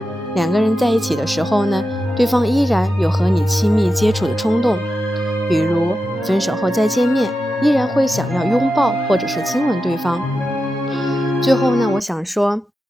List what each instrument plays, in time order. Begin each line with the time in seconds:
Already playing: harp G#2 D#4 G#4
0.00 cello section G#2, viola section C4, clarinet G#4, harp C5, violin section D#5
0.04 violin section G#5
0.29 violin section G#5
0.52 violin section C6
0.79 violin section D#6
1.06 clarinet C5, violin section C6
1.32 violin section G#5
1.57 violin section D#5
1.83 violin section G#5
1.91 harp G2
1.95 harp D#4
2.00 harp F4
2.05 viola section D#4, harp A#4
2.09 cello section G2, violin section F5 A#5
2.36 violin section G5
2.62 violin section A#5
2.88 violin section D#6
3.12 clarinet A#4, violin section A#5
3.38 violin section G5
3.64 violin section F5
3.87 violin section G5
3.95 harp G#2
4.00 harp D#4
4.04 harp G#4
4.09 cello section G#2, harp C5, clarinet C5, violin section G#5 C6
4.38 violin section C6
4.65 violin section D#6
4.90 violin section G#6
5.17 violin section D#6
5.43 violin section C6
5.70 violin section G#5
5.95 violin section C6
6.02 harp A#2
6.07 harp C#4
6.11 harp F4
6.16 viola section A#3, harp A#4, violin section F5
6.20 cello section A#2, clarinet C#5, violin section A#5
6.45 violin section A#5
6.72 violin section C#6
6.97 violin section F6
7.26 violin section C#6
7.53 violin section A#5
7.78 violin section F5
8.02 violin section A#5
8.11 harp C3
8.15 harp G#3
8.20 harp D#4
8.29 cello section C3, viola section D#4, clarinet F5, violin section G#5
8.55 violin section C6
8.81 violin section D#6
9.07 violin section G#6
9.33 clarinet D#5, violin section D#6
9.60 violin section C6
9.86 violin section G#5
10.13 violin section C6
10.22 harp C#3
10.26 harp G#3
10.31 harp C#4
10.35 harp F4, violin section G#5
10.40 cello section C#3, viola section C#4, clarinet C#5
10.65 violin section C#6
10.92 clarinet F4, violin section F6
11.20 violin section G#6
11.46 violin section F6
11.73 violin section C#6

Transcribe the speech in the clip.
两个人在一起的时候呢，对方依然有和你亲密接触的冲动。比如分手后再见面，依然会想要拥抱或者是亲吻对方。最后呢，我想说，